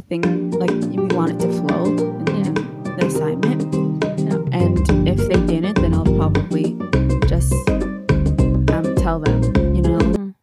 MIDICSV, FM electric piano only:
0, 0, Header, 1, 2, 480
1, 0, Start_track
1, 0, Tempo, 582524
1, 191, Time_signature, 4, 2, 24, 8
1, 8373, End_track
2, 0, Start_track
2, 0, Title_t, "FM electric piano"
2, 0, Program_c, 0, 5
2, 189, Note_on_c, 0, 53, 85
2, 191, Note_on_c, 0, 58, 77
2, 193, Note_on_c, 0, 62, 74
2, 195, Note_on_c, 0, 67, 89
2, 530, Note_off_c, 0, 53, 0
2, 531, Note_off_c, 0, 58, 0
2, 532, Note_off_c, 0, 62, 0
2, 533, Note_off_c, 0, 67, 0
2, 560, Note_on_c, 0, 53, 69
2, 562, Note_on_c, 0, 58, 65
2, 564, Note_on_c, 0, 62, 64
2, 565, Note_on_c, 0, 67, 80
2, 694, Note_off_c, 0, 53, 0
2, 695, Note_off_c, 0, 58, 0
2, 696, Note_off_c, 0, 62, 0
2, 697, Note_off_c, 0, 67, 0
2, 909, Note_on_c, 0, 53, 72
2, 911, Note_on_c, 0, 58, 65
2, 913, Note_on_c, 0, 62, 66
2, 914, Note_on_c, 0, 67, 80
2, 1062, Note_off_c, 0, 53, 0
2, 1063, Note_off_c, 0, 58, 0
2, 1064, Note_off_c, 0, 62, 0
2, 1065, Note_off_c, 0, 67, 0
2, 1150, Note_on_c, 0, 53, 84
2, 1152, Note_on_c, 0, 58, 76
2, 1153, Note_on_c, 0, 62, 76
2, 1155, Note_on_c, 0, 67, 96
2, 1303, Note_off_c, 0, 53, 0
2, 1304, Note_off_c, 0, 58, 0
2, 1304, Note_off_c, 0, 62, 0
2, 1305, Note_off_c, 0, 67, 0
2, 1521, Note_on_c, 0, 53, 73
2, 1523, Note_on_c, 0, 58, 67
2, 1525, Note_on_c, 0, 62, 67
2, 1527, Note_on_c, 0, 67, 78
2, 1655, Note_off_c, 0, 53, 0
2, 1656, Note_off_c, 0, 58, 0
2, 1657, Note_off_c, 0, 62, 0
2, 1658, Note_off_c, 0, 67, 0
2, 1869, Note_on_c, 0, 51, 73
2, 1871, Note_on_c, 0, 55, 63
2, 1873, Note_on_c, 0, 60, 65
2, 1874, Note_on_c, 0, 67, 78
2, 2022, Note_off_c, 0, 51, 0
2, 2023, Note_off_c, 0, 55, 0
2, 2024, Note_off_c, 0, 60, 0
2, 2025, Note_off_c, 0, 67, 0
2, 2482, Note_on_c, 0, 51, 72
2, 2484, Note_on_c, 0, 55, 65
2, 2485, Note_on_c, 0, 60, 66
2, 2487, Note_on_c, 0, 67, 80
2, 2615, Note_off_c, 0, 51, 0
2, 2616, Note_off_c, 0, 55, 0
2, 2617, Note_off_c, 0, 60, 0
2, 2618, Note_off_c, 0, 67, 0
2, 2828, Note_on_c, 0, 51, 73
2, 2830, Note_on_c, 0, 55, 66
2, 2831, Note_on_c, 0, 60, 65
2, 2833, Note_on_c, 0, 67, 81
2, 2982, Note_off_c, 0, 51, 0
2, 2983, Note_off_c, 0, 55, 0
2, 2983, Note_off_c, 0, 60, 0
2, 2984, Note_off_c, 0, 67, 0
2, 3068, Note_on_c, 0, 51, 86
2, 3070, Note_on_c, 0, 55, 79
2, 3071, Note_on_c, 0, 60, 78
2, 3073, Note_on_c, 0, 67, 97
2, 3222, Note_off_c, 0, 51, 0
2, 3223, Note_off_c, 0, 55, 0
2, 3223, Note_off_c, 0, 60, 0
2, 3224, Note_off_c, 0, 67, 0
2, 3439, Note_on_c, 0, 51, 72
2, 3442, Note_on_c, 0, 55, 65
2, 3443, Note_on_c, 0, 60, 66
2, 3444, Note_on_c, 0, 67, 79
2, 3574, Note_off_c, 0, 51, 0
2, 3575, Note_off_c, 0, 55, 0
2, 3576, Note_off_c, 0, 60, 0
2, 3576, Note_off_c, 0, 67, 0
2, 3788, Note_on_c, 0, 51, 74
2, 3789, Note_on_c, 0, 55, 63
2, 3791, Note_on_c, 0, 60, 66
2, 3793, Note_on_c, 0, 67, 77
2, 3942, Note_off_c, 0, 51, 0
2, 3943, Note_off_c, 0, 55, 0
2, 3943, Note_off_c, 0, 60, 0
2, 3944, Note_off_c, 0, 67, 0
2, 4027, Note_on_c, 0, 53, 95
2, 4029, Note_on_c, 0, 58, 82
2, 4031, Note_on_c, 0, 62, 85
2, 4033, Note_on_c, 0, 67, 103
2, 4370, Note_off_c, 0, 53, 0
2, 4370, Note_off_c, 0, 58, 0
2, 4371, Note_off_c, 0, 62, 0
2, 4372, Note_off_c, 0, 67, 0
2, 4400, Note_on_c, 0, 53, 78
2, 4401, Note_on_c, 0, 58, 69
2, 4403, Note_on_c, 0, 62, 70
2, 4404, Note_on_c, 0, 67, 82
2, 4534, Note_off_c, 0, 53, 0
2, 4535, Note_off_c, 0, 58, 0
2, 4536, Note_off_c, 0, 62, 0
2, 4537, Note_off_c, 0, 67, 0
2, 4748, Note_on_c, 0, 53, 74
2, 4750, Note_on_c, 0, 58, 70
2, 4751, Note_on_c, 0, 62, 70
2, 4753, Note_on_c, 0, 67, 83
2, 4902, Note_off_c, 0, 53, 0
2, 4903, Note_off_c, 0, 58, 0
2, 4903, Note_off_c, 0, 62, 0
2, 4904, Note_off_c, 0, 67, 0
2, 4987, Note_on_c, 0, 53, 95
2, 4989, Note_on_c, 0, 58, 85
2, 4990, Note_on_c, 0, 62, 82
2, 4992, Note_on_c, 0, 67, 98
2, 5141, Note_off_c, 0, 53, 0
2, 5142, Note_off_c, 0, 58, 0
2, 5143, Note_off_c, 0, 62, 0
2, 5144, Note_off_c, 0, 67, 0
2, 5360, Note_on_c, 0, 53, 74
2, 5361, Note_on_c, 0, 58, 70
2, 5363, Note_on_c, 0, 62, 71
2, 5365, Note_on_c, 0, 67, 80
2, 5494, Note_off_c, 0, 53, 0
2, 5495, Note_off_c, 0, 58, 0
2, 5496, Note_off_c, 0, 62, 0
2, 5497, Note_off_c, 0, 67, 0
2, 5707, Note_on_c, 0, 55, 74
2, 5710, Note_on_c, 0, 60, 71
2, 5711, Note_on_c, 0, 63, 71
2, 5713, Note_on_c, 0, 72, 82
2, 5862, Note_off_c, 0, 55, 0
2, 5863, Note_off_c, 0, 60, 0
2, 5863, Note_off_c, 0, 63, 0
2, 5864, Note_off_c, 0, 72, 0
2, 6320, Note_on_c, 0, 55, 75
2, 6321, Note_on_c, 0, 60, 70
2, 6323, Note_on_c, 0, 63, 68
2, 6325, Note_on_c, 0, 72, 82
2, 6454, Note_off_c, 0, 55, 0
2, 6455, Note_off_c, 0, 60, 0
2, 6456, Note_off_c, 0, 63, 0
2, 6457, Note_off_c, 0, 72, 0
2, 6666, Note_on_c, 0, 55, 78
2, 6669, Note_on_c, 0, 60, 70
2, 6670, Note_on_c, 0, 63, 70
2, 6671, Note_on_c, 0, 72, 86
2, 6821, Note_off_c, 0, 55, 0
2, 6822, Note_off_c, 0, 60, 0
2, 6823, Note_off_c, 0, 63, 0
2, 6823, Note_off_c, 0, 72, 0
2, 6907, Note_on_c, 0, 55, 86
2, 6909, Note_on_c, 0, 60, 79
2, 6911, Note_on_c, 0, 63, 85
2, 6912, Note_on_c, 0, 72, 100
2, 7061, Note_off_c, 0, 55, 0
2, 7062, Note_off_c, 0, 60, 0
2, 7063, Note_off_c, 0, 63, 0
2, 7064, Note_off_c, 0, 72, 0
2, 7280, Note_on_c, 0, 55, 77
2, 7281, Note_on_c, 0, 60, 70
2, 7283, Note_on_c, 0, 63, 69
2, 7285, Note_on_c, 0, 72, 84
2, 7414, Note_off_c, 0, 55, 0
2, 7415, Note_off_c, 0, 60, 0
2, 7416, Note_off_c, 0, 63, 0
2, 7417, Note_off_c, 0, 72, 0
2, 7627, Note_on_c, 0, 55, 79
2, 7629, Note_on_c, 0, 60, 71
2, 7630, Note_on_c, 0, 63, 69
2, 7632, Note_on_c, 0, 72, 85
2, 7781, Note_off_c, 0, 55, 0
2, 7782, Note_off_c, 0, 60, 0
2, 7783, Note_off_c, 0, 63, 0
2, 7784, Note_off_c, 0, 72, 0
2, 7868, Note_on_c, 0, 56, 92
2, 7869, Note_on_c, 0, 61, 81
2, 7870, Note_on_c, 0, 65, 82
2, 7872, Note_on_c, 0, 72, 99
2, 8210, Note_off_c, 0, 56, 0
2, 8210, Note_off_c, 0, 61, 0
2, 8211, Note_off_c, 0, 65, 0
2, 8212, Note_off_c, 0, 72, 0
2, 8239, Note_on_c, 0, 56, 75
2, 8241, Note_on_c, 0, 61, 69
2, 8242, Note_on_c, 0, 65, 71
2, 8244, Note_on_c, 0, 72, 81
2, 8373, Note_off_c, 0, 56, 0
2, 8373, Note_off_c, 0, 61, 0
2, 8373, Note_off_c, 0, 65, 0
2, 8373, Note_off_c, 0, 72, 0
2, 8373, End_track
0, 0, End_of_file